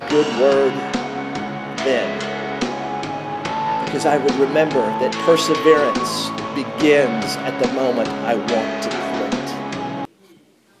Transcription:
0.08 picked electric bass C#2, overdriven electric guitar C#3 G#3 C#4 E4, string section E4 G#4 C#5, flute F#5, kick, crash
0.32 snare
0.52 picked electric bass C#2, kick, ride
0.93 picked electric bass C#2, snare, ride
1.35 picked electric bass C#2, kick, ride
1.76 picked electric bass C#2, overdriven electric guitar C#3 G#3 C#4 E4, flute E5, ride
2.19 picked electric bass C#2, flute F#5, ride
2.61 picked electric bass C#2, flute G#5, snare, ride
3.03 picked electric bass G#1, kick, ride
3.44 picked electric bass A1, overdriven electric guitar A2 E3 A3 C#4 E4, string section A4, flute A5, kick, ride
3.87 picked electric bass A1, flute F#5, kick, ride
4.28 picked electric bass A1, flute G#5, snare, ride
4.71 picked electric bass A1, flute A5, kick, ride
5.11 picked electric bass A1, overdriven electric guitar A2 E3 A3 C#4 E4, flute C#6, ride
5.54 picked electric bass A1, ride
5.75 snare
5.95 picked electric bass A1, snare, ride
6.38 picked electric bass A1, kick, ride
6.79 picked electric bass C#2, overdriven electric guitar C#3 G#3 C#4 E4, string section E4 G#4, flute F#5, kick, ride
7.22 picked electric bass C#2, kick, ride
7.63 picked electric bass C#2, snare, ride
8.05 picked electric bass C#2, kick, ride
8.47 picked electric bass C#2, overdriven electric guitar C#3 G#3 C#4 E4, flute E5, ride
8.89 picked electric bass C#2, flute F#5, snare, ride
9.12 snare
9.30 picked electric bass C#2, flute G#5, snare, ride
9.72 picked electric bass B1, kick, ride

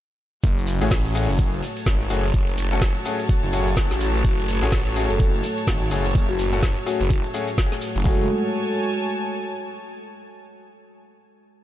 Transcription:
0.43 detuned saw bass F#1, analog synth pad A3 F#4 A4, string section F#4, kick, closed hi-hat, shaker
0.58 shaker
0.67 open hi-hat, shaker
0.78 detuned saw bass A1, grand piano A3 C#4 F#4 G#4, string section C#5, closed hi-hat, shaker
0.91 kick, snare, closed hi-hat, shaker
1.01 string section A5
1.05 shaker
1.15 grand piano A3 C#4 F#4 G#4, open hi-hat, shaker
1.29 detuned saw bass F#1, closed hi-hat, shaker
1.38 kick, closed hi-hat, shaker
1.53 shaker
1.63 open hi-hat, shaker
1.77 closed hi-hat, shaker
1.86 detuned saw bass G#1, kick, snare, closed hi-hat, shaker
2.01 shaker
2.10 detuned saw bass F#1, grand piano A3 C#4 F#4 G#4, open hi-hat, shaker
2.23 closed hi-hat, shaker
2.34 detuned saw bass F#1, kick, closed hi-hat, shaker
2.48 shaker
2.58 detuned saw bass F#1, open hi-hat, shaker
2.72 grand piano A3 C#4 F#4 A4, closed hi-hat, shaker
2.81 kick, snare, closed hi-hat, shaker
2.96 shaker
3.05 grand piano A3 C#4 F#4 G#4, open hi-hat, shaker
3.19 closed hi-hat, shaker
3.29 kick, closed hi-hat, shaker
3.43 detuned saw bass F#1, shaker
3.53 grand piano A3 C#4 F#4 G#4, open hi-hat, shaker
3.67 closed hi-hat, shaker
3.77 kick, snare, closed hi-hat, shaker
3.91 detuned saw bass A1, snare, shaker
4.01 open hi-hat, shaker
4.15 closed hi-hat, shaker
4.24 detuned saw bass F#1, kick, closed hi-hat, shaker
4.39 shaker
4.48 open hi-hat, shaker
4.62 detuned saw bass A1, grand piano A3 C#4 F#4 G#4, closed hi-hat, shaker
4.72 kick, snare, closed hi-hat, shaker
4.87 shaker
4.96 grand piano A3 C#4 F#4 G#4, open hi-hat, shaker
5.10 detuned saw bass F#1, marimba A4, closed hi-hat, shaker
5.20 kick, closed hi-hat, shaker
5.33 shaker
5.43 open hi-hat, shaker
5.57 closed hi-hat, shaker
5.67 detuned saw bass G#1, kick, snare, closed hi-hat, shaker
5.81 shaker
5.91 detuned saw bass F#1, grand piano A3 C#4 F#4 G#4, open hi-hat, shaker
6.05 closed hi-hat, shaker
6.15 detuned saw bass F#1, kick, closed hi-hat, shaker
6.29 marimba F#4, shaker
6.39 detuned saw bass F#1, marimba F#4, open hi-hat, shaker
6.52 grand piano A3 C#4 F#4 A4, closed hi-hat, shaker
6.63 kick, snare, closed hi-hat, shaker
6.76 shaker
6.86 grand piano A3 C#4 F#4 G#4, marimba F#4, open hi-hat, shaker
7.00 detuned saw bass F#1, closed hi-hat, shaker
7.10 kick, closed hi-hat, shaker
7.23 shaker
7.34 grand piano A3 C#4 F#4 G#4, open hi-hat, shaker
7.48 closed hi-hat, shaker
7.58 kick, snare, closed hi-hat, shaker
7.72 snare, shaker
7.81 open hi-hat, shaker
7.96 detuned saw bass F#1, closed hi-hat, shaker
8.05 detuned saw bass F#1, analog synth pad G#3 F#4 A4, grand piano A3 C#4 F#4 G#4, string section F#4, kick, open hi-hat
8.14 string section C#5
8.22 string section G#5
8.27 string section A5

